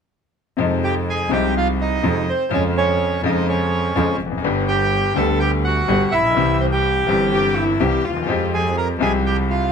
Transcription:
0.57 1.28 F2 medium
0.57 1.29 F2 medium
0.57 1.27 C3 medium
0.57 1.28 F3 medium
0.57 1.28 G#3 soft
0.61 1.29 D#4 medium
0.84 0.95 G4 medium
0.84 0.95 G5 medium
1.09 1.31 G#4 medium
1.09 1.31 G#5 medium
1.31 2.00 C2 medium
1.31 2.01 C2 medium
1.31 2.00 C3 medium
1.31 2.00 F3 soft
1.31 2.01 G#3 soft
1.31 2.01 D#4 medium
1.31 1.55 G4 medium
1.31 1.55 G5 medium
1.57 1.68 F4 medium
1.57 1.68 F5 medium
1.81 2.25 D#4 medium
1.81 2.30 D#5 medium
2.03 2.24 F2 medium
2.03 2.24 C3 medium
2.03 2.24 F3 medium
2.03 2.25 G#3 soft
2.03 2.24 D#4 medium
2.29 2.51 C4 medium
2.29 2.51 C5 medium
2.49 3.20 F2 medium
2.49 3.21 F2 medium
2.49 3.20 C#3 medium
2.49 3.20 F3 medium
2.49 3.21 G#3 soft
2.49 2.64 C#4 medium
2.49 3.22 F4 medium
2.54 2.64 C#5 medium
2.77 3.22 C#4 medium
2.77 3.22 C#5 medium
3.22 3.93 F2 medium
3.22 3.92 C#3 medium
3.22 3.93 F3 medium
3.22 3.93 G#3 medium
3.22 3.47 D#4 soft
3.22 3.94 F4 medium
3.22 3.47 D#5 medium
3.49 4.17 C#4 soft
3.49 4.17 C#5 medium
3.96 4.16 F2 medium
3.96 4.17 F2 medium
3.96 4.16 C#3 medium
3.96 4.16 F3 medium
3.96 4.16 G#3 soft
3.96 4.17 F4 medium
4.20 4.43 F1 soft
4.26 4.32 E2 soft
4.31 4.38 F2 soft
4.38 4.44 F#2 medium
4.42 5.13 G1 medium
4.42 5.13 G2 medium
4.42 5.12 D3 medium
4.42 5.12 G3 medium
4.42 5.13 B3 medium
4.47 5.14 G4 medium
4.68 5.13 G4 medium
4.68 5.18 G5 medium
5.14 5.84 D2 medium
5.14 5.85 D2 medium
5.14 5.85 D3 medium
5.14 5.84 G3 medium
5.14 5.85 B3 medium
5.14 5.39 A4 medium
5.14 5.39 A5 medium
5.18 5.86 G4 medium
5.40 5.52 G4 medium
5.40 5.51 G5 medium
5.64 6.10 F#4 medium
5.64 6.14 F#5 medium
5.88 6.08 G1 medium
5.88 6.09 G2 medium
5.88 6.08 D3 medium
5.88 6.08 G3 soft
5.88 6.09 B3 medium
5.88 6.09 G4 medium
6.12 6.36 A#1 soft
6.12 6.58 E4 medium
6.12 6.61 E5 medium
6.18 6.24 A1 soft
6.25 6.30 A#1 medium
6.30 6.36 B1 medium
6.35 7.05 C2 medium
6.35 7.05 C3 medium
6.35 7.04 E3 medium
6.35 7.04 G3 medium
6.35 7.05 C4 medium
6.35 7.06 G4 medium
6.60 6.67 C4 soft
6.60 6.66 C5 medium
6.72 7.65 G4 medium
6.72 7.64 G5 medium
7.07 7.77 G1 medium
7.07 7.77 G2 medium
7.07 7.76 E3 medium
7.07 7.77 G3 medium
7.07 7.77 C4 medium
7.07 7.78 G4 medium
7.32 7.57 G4 medium
7.56 7.82 E4 medium
7.80 8.01 C2 medium
7.80 8.01 C3 medium
7.80 8.01 E3 medium
7.80 8.01 G3 medium
7.80 8.01 C4 soft
7.80 8.06 G4 medium
7.80 8.01 G4 medium
8.05 8.28 D#2 soft
8.05 8.41 F4 medium
8.11 8.17 D2 soft
8.17 8.23 D#2 soft
8.22 8.29 E2 medium
8.27 8.97 F2 medium
8.27 8.97 F3 medium
8.27 8.97 G#3 medium
8.27 8.98 C4 medium
8.27 8.98 G4 medium
8.54 8.76 G#4 medium
8.54 8.76 G#5 medium
8.78 8.88 A#4 medium
8.78 8.88 A#5 medium
8.99 9.69 C2 medium
8.99 9.70 C2 medium
8.99 9.69 C3 medium
8.99 9.68 F3 medium
8.99 9.69 G#3 soft
8.99 9.70 C4 soft
8.99 9.12 G#4 medium
8.99 9.12 G#5 medium
9.03 9.70 G4 medium
9.26 9.37 G4 medium
9.26 9.37 G5 medium
9.50 9.71 F4 medium
9.50 9.71 F5 medium

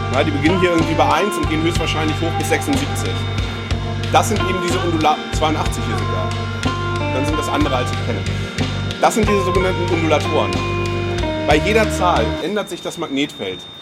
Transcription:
0.00 0.42 G1 medium
0.00 3.67 A3 medium
0.00 3.68 A#3 medium
0.00 3.67 F4 medium
0.00 0.46 G4 medium
0.13 ride medium
0.45 0.61 G1 medium
0.45 0.79 F4 medium
0.45 ride medium
0.78 1.08 G1 medium
0.78 1.11 D4 medium
0.78 snare loud
0.78 ride medium
1.11 1.44 F4 medium
1.11 ride medium
1.43 1.73 G1 medium
1.43 1.77 G4 medium
1.43 kick medium
1.43 ride medium
1.75 2.69 G1 loud
1.75 kick loud
1.75 ride medium
1.80 3.69 G4 medium
2.08 ride medium
2.40 ride medium
2.73 3.67 G1 medium
2.73 snare loud
2.73 ride medium
3.05 ride medium
3.38 kick medium
3.38 snare soft
3.38 ride medium
3.69 4.32 G1 medium
3.69 7.56 A3 medium
3.69 7.56 A#3 medium
3.69 7.56 F4 medium
3.69 kick medium
3.69 ride medium
4.03 ride medium
4.36 4.51 G1 medium
4.36 ride medium
4.40 4.70 F4 loud
4.68 4.99 G1 medium
4.68 snare medium
4.68 ride medium
4.72 5.99 G4 medium
5.01 ride medium
5.33 5.63 G1 medium
5.33 kick medium
5.33 ride medium
5.65 6.59 G1 loud
5.65 kick medium
5.65 ride medium
5.98 6.61 F4 medium
5.98 ride medium
6.31 ride medium
6.63 7.57 G1 medium
6.63 6.97 F4 medium
6.63 snare loud
6.63 ride medium
6.96 ride medium
7.00 7.30 D4 medium
7.28 kick medium
7.28 ride medium
7.33 7.62 F4 medium
7.60 8.22 G1 medium
7.60 11.47 F3 medium
7.60 11.47 G3 medium
7.60 11.47 A#3 medium
7.60 kick loud
7.60 ride medium
7.66 7.95 G4 loud
7.93 ride medium
8.26 8.41 G1 medium
8.26 ride medium
8.58 8.88 G1 medium
8.58 snare loud
8.58 ride medium
8.91 ride medium
9.23 9.53 G1 medium
9.23 kick medium
9.23 ride medium
9.28 9.57 C5 medium
9.55 10.49 G1 medium
9.55 kick loud
9.55 ride medium
9.61 9.90 A#4 medium
9.88 ride medium
9.93 10.22 G4 medium
10.20 ride medium
10.25 10.55 F4 medium
10.53 11.47 G1 medium
10.53 snare loud
10.53 ride medium
10.58 11.19 F4 medium
10.85 ride medium
11.18 kick medium
11.18 ride medium
11.23 12.41 D#4 medium
11.49 12.12 D#2 medium
11.49 12.41 C#3 medium
11.49 12.41 F4 medium
11.49 12.41 G4 medium
11.49 kick loud
11.49 ride medium
11.83 ride medium
12.15 12.31 D#2 medium
12.15 ride medium

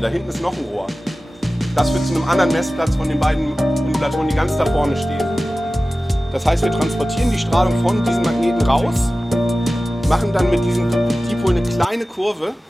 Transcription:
0.00 0.71 C2 medium
0.00 1.80 F3 medium
0.00 1.81 A#3 soft
0.00 1.80 D4 medium
0.00 1.39 F4 medium
0.00 1.38 D5 loud
0.35 snare soft
0.53 snare soft
0.71 1.39 A#1 medium
0.88 snare medium
1.07 snare medium
1.43 1.77 A#1 medium
1.43 snare medium
1.61 snare medium
1.78 2.82 C2 medium
1.78 2.82 C3 medium
1.78 2.19 C4 medium
1.78 2.19 D#4 medium
1.78 2.20 D5 medium
1.78 kick loud
1.78 closed hi-hat medium
1.78 crash medium
1.97 closed hi-hat soft
2.15 closed hi-hat medium
2.32 3.27 C4 medium
2.32 3.28 D#4 medium
2.32 3.28 D5 medium
2.32 closed hi-hat soft
2.50 snare loud
2.50 closed hi-hat medium
2.69 closed hi-hat soft
2.87 3.54 C2 medium
2.87 kick medium
2.87 closed hi-hat medium
3.05 closed hi-hat soft
3.23 kick medium
3.23 closed hi-hat medium
3.58 4.26 C2 medium
3.58 4.39 C4 medium
3.58 4.39 D#4 medium
3.58 3.94 D5 medium
3.58 closed hi-hat medium
3.76 closed hi-hat soft
3.94 4.12 D5 soft
3.94 4.11 A#5 medium
3.94 snare loud
3.94 closed hi-hat medium
4.13 4.47 A#4 soft
4.13 4.46 G5 medium
4.13 closed hi-hat soft
4.30 4.64 G1 medium
4.30 kick medium
4.30 snare soft
4.30 closed hi-hat medium
4.48 4.64 G4 soft
4.48 4.82 D#5 medium
4.48 closed hi-hat soft
4.65 5.70 F1 medium
4.65 5.06 A3 medium
4.65 5.06 G4 medium
4.65 5.06 F5 medium
4.65 kick loud
4.65 closed hi-hat medium
4.84 closed hi-hat soft
5.02 closed hi-hat medium
5.19 6.27 A3 medium
5.19 6.28 G4 medium
5.19 6.28 F5 medium
5.19 closed hi-hat soft
5.38 snare loud
5.38 closed hi-hat medium
5.57 closed hi-hat soft
5.74 6.41 F1 medium
5.74 kick medium
5.74 closed hi-hat medium
5.91 closed hi-hat soft
6.10 kick medium
6.10 closed hi-hat medium
6.45 7.13 A1 medium
6.45 kick medium
6.45 closed hi-hat medium
6.62 7.30 A3 medium
6.62 7.30 G4 medium
6.62 7.31 F5 medium
6.62 closed hi-hat soft
6.81 snare loud
6.81 closed hi-hat medium
7.00 closed hi-hat soft
7.17 7.51 A1 medium
7.17 kick medium
7.17 snare soft
7.17 open hi-hat medium
7.34 closed hi-hat soft
7.52 8.56 A#1 medium
7.52 8.56 A#2 medium
7.52 7.93 A#3 medium
7.52 7.93 F4 medium
7.52 7.93 D5 medium
7.52 kick loud
7.52 closed hi-hat medium
7.71 closed hi-hat soft
7.89 closed hi-hat medium
8.06 9.01 A#3 medium
8.06 9.01 F4 medium
8.06 9.02 F5 medium
8.06 closed hi-hat soft
8.24 snare loud
8.24 closed hi-hat medium
8.43 closed hi-hat soft
8.60 9.28 A#1 medium
8.60 kick medium
8.60 closed hi-hat medium
8.78 closed hi-hat soft
8.96 kick medium
8.96 closed hi-hat medium
9.31 10.00 A#1 medium
9.31 10.13 A#3 medium
9.31 10.13 F4 medium
9.31 10.14 D5 medium
9.31 closed hi-hat medium
9.49 closed hi-hat soft
9.66 snare loud
9.66 closed hi-hat medium
9.86 closed hi-hat soft
10.03 10.37 A1 medium
10.03 kick medium
10.03 snare soft
10.03 open hi-hat medium
10.21 closed hi-hat soft
10.39 11.43 A#1 medium
10.39 11.43 A#2 medium
10.39 10.80 A#3 medium
10.39 10.80 F4 medium
10.39 10.81 D5 medium
10.39 kick loud
10.39 closed hi-hat medium
10.57 closed hi-hat soft
10.75 closed hi-hat medium
10.92 11.85 A#3 medium
10.92 11.85 F4 medium
10.92 11.85 D5 medium
10.92 closed hi-hat soft
11.10 snare loud
11.10 closed hi-hat medium
11.29 closed hi-hat soft
11.47 11.85 A#1 medium
11.47 kick medium
11.47 closed hi-hat medium
11.65 closed hi-hat soft

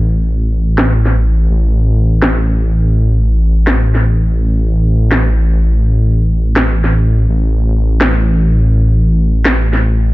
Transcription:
0.00 1.49 A1 medium
0.78 snare loud
1.06 snare soft
1.50 7.27 A1 medium
2.22 snare loud
3.67 snare loud
3.95 snare soft
5.12 snare loud
6.56 snare loud
6.84 snare soft
7.29 10.13 A1 medium
8.01 snare loud
9.45 snare loud
9.73 snare soft

